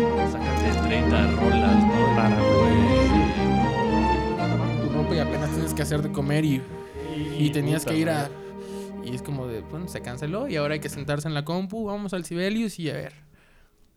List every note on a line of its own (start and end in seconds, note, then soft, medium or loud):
0.00 0.36 D#2 loud
0.00 0.17 A#3 loud
0.00 0.17 A#4 loud
0.04 0.17 G3 medium
0.04 0.17 D#4 medium
0.17 0.29 D#3 medium
0.17 0.25 G3 loud
0.17 0.29 A#3 medium
0.17 0.26 G4 loud
0.17 0.25 G5 loud
0.29 0.42 G3 medium
0.29 0.42 D#4 medium
0.42 0.86 D#2 loud
0.42 0.53 D#3 medium
0.42 0.66 G#3 loud
0.42 0.53 C4 medium
0.42 0.66 G#4 loud
0.42 0.66 G#5 loud
0.54 0.66 G#3 medium
0.54 0.67 D#4 medium
0.67 0.79 D#3 medium
0.67 0.92 F3 loud
0.67 0.79 C4 medium
0.67 0.92 F4 loud
0.67 0.92 F5 loud
0.79 0.91 G#3 medium
0.79 0.91 D#4 medium
0.92 1.35 D#2 loud
0.92 1.00 D#3 loud
0.92 1.03 A#3 loud
0.92 1.03 D#4 medium
0.92 1.16 D#4 loud
0.92 1.16 D#5 loud
1.04 1.16 G3 medium
1.04 1.16 G4 medium
1.16 1.24 F3 loud
1.16 1.28 A#3 medium
1.16 1.28 D#4 medium
1.16 1.41 F4 loud
1.16 1.41 F5 loud
1.28 1.40 G3 medium
1.28 1.40 G4 medium
1.40 1.84 D#2 loud
1.40 1.49 G3 loud
1.40 1.52 A#3 medium
1.40 1.52 D#4 medium
1.40 1.49 G4 loud
1.40 1.65 G5 loud
1.52 1.65 G3 medium
1.52 1.65 G4 medium
1.65 1.89 G#3 loud
1.65 1.77 A#3 medium
1.65 1.77 D#4 medium
1.65 1.90 G#4 loud
1.65 1.74 G#5 loud
1.77 1.89 G3 medium
1.77 1.89 G4 medium
1.89 2.33 A#1 loud
1.89 2.00 A#3 loud
1.89 2.13 A#3 loud
1.89 2.00 D4 medium
1.89 2.14 A#4 loud
1.89 2.14 A#5 loud
2.01 2.14 G#3 medium
2.01 2.13 F4 medium
2.14 2.38 G#3 loud
2.14 2.26 A#3 medium
2.14 2.26 D4 medium
2.14 2.39 G#4 loud
2.14 2.38 G#5 loud
2.26 2.38 G#3 medium
2.26 2.38 F4 medium
2.38 2.82 D#2 loud
2.38 2.50 A#3 medium
2.38 2.46 C4 loud
2.38 2.50 D#4 medium
2.38 2.63 C5 loud
2.38 2.63 C6 loud
2.50 2.63 G3 medium
2.50 2.63 G4 medium
2.63 2.75 A#3 medium
2.63 2.87 A#3 loud
2.63 2.75 D#4 medium
2.63 2.88 A#4 loud
2.63 2.88 A#5 loud
2.75 2.87 G3 medium
2.75 2.88 G4 medium
2.87 3.31 C2 loud
2.87 2.99 D#3 medium
2.87 3.12 C4 loud
2.87 2.99 D#4 loud
2.87 3.12 C5 loud
2.87 3.13 C6 loud
3.00 3.12 G3 medium
3.00 3.12 C4 medium
3.12 3.24 D#3 medium
3.12 3.20 G#3 loud
3.12 3.24 D#4 medium
3.12 3.36 G#4 loud
3.12 3.37 G#5 loud
3.25 3.37 G3 medium
3.25 3.37 C4 medium
3.36 3.80 C2 loud
3.36 3.48 D#3 medium
3.36 3.61 G3 loud
3.36 3.48 D#4 medium
3.36 3.44 G4 loud
3.36 3.62 G5 loud
3.49 3.61 G3 medium
3.49 3.61 C4 medium
3.61 3.74 D#3 medium
3.61 3.86 A#3 loud
3.61 3.74 D#4 medium
3.61 3.86 A#4 loud
3.61 3.87 A#5 loud
3.74 3.87 G3 medium
3.74 3.87 C4 medium
3.85 4.31 C2 loud
3.85 3.98 D#3 medium
3.85 4.35 A3 loud
3.85 3.98 D#4 loud
3.85 4.37 A4 loud
3.85 4.36 A5 loud
3.99 4.12 F3 medium
3.99 4.12 F4 medium
4.12 4.24 D#3 medium
4.12 4.25 D#4 medium
4.25 4.38 F3 medium
4.25 4.37 F4 medium
4.36 4.82 A#1 medium
4.36 4.62 F3 loud
4.36 4.49 A#3 medium
4.36 4.49 D4 medium
4.36 4.45 F4 medium
4.36 4.62 F5 loud
4.51 4.63 G#3 medium
4.51 4.63 F4 medium
4.62 4.88 D3 medium
4.62 4.76 A#3 medium
4.62 4.70 D4 medium
4.62 4.76 D4 medium
4.62 4.88 D5 loud
4.76 4.89 G#3 medium
4.76 4.89 F4 medium
4.88 5.34 D#2 medium
4.88 5.65 D#3 medium
4.88 5.01 A#3 medium
4.88 5.65 D#4 medium
4.88 5.01 D#4 medium
4.88 5.67 D#5 loud
5.02 5.15 G3 medium
5.02 5.15 G4 medium
5.15 5.28 A#3 medium
5.15 5.28 D#4 medium
5.29 5.41 G3 medium
5.29 5.41 G4 medium
5.40 5.86 D#2 medium
5.40 5.53 A#3 medium
5.40 5.53 D#4 medium
5.54 5.67 G3 medium
5.54 5.67 G4 medium
5.68 5.80 A#3 medium
5.68 5.80 D#4 medium
5.80 5.93 G3 medium
5.80 5.92 G4 medium
5.92 6.00 D#2 soft
5.92 6.39 G3 medium
5.92 6.17 G4 soft
5.92 6.17 A#4 soft
5.92 6.17 D#5 soft
6.18 6.26 D#2 soft
6.18 6.41 G4 soft
6.18 6.42 A#4 soft
6.18 6.43 D#5 soft
6.43 6.51 D#2 soft
6.43 6.51 F3 medium
6.43 6.66 G4 soft
6.43 6.67 A#4 soft
6.43 6.67 D#5 soft
6.68 6.76 D#2 soft
6.68 6.76 D#3 medium
6.68 6.92 G4 soft
6.68 6.92 A#4 soft
6.68 6.93 D#5 soft
6.93 7.01 D#2 soft
6.93 7.70 D3 medium
6.93 7.17 G#4 medium
6.93 7.18 A#4 soft
6.93 7.19 F5 soft
7.18 7.27 D#2 soft
7.18 7.43 G#4 soft
7.18 7.45 A#4 soft
7.18 7.45 F5 soft
7.45 7.54 D#2 soft
7.45 7.69 G#4 soft
7.45 7.72 A#4 soft
7.45 7.72 F5 soft
7.71 7.80 D#2 soft
7.71 7.98 G#4 soft
7.71 7.99 A#4 soft
7.71 7.99 F5 soft
7.99 10.90 D#2 soft
7.99 10.90 G3 soft
7.99 10.90 G4 soft
7.99 10.91 A#4 soft
7.99 10.91 D#5 soft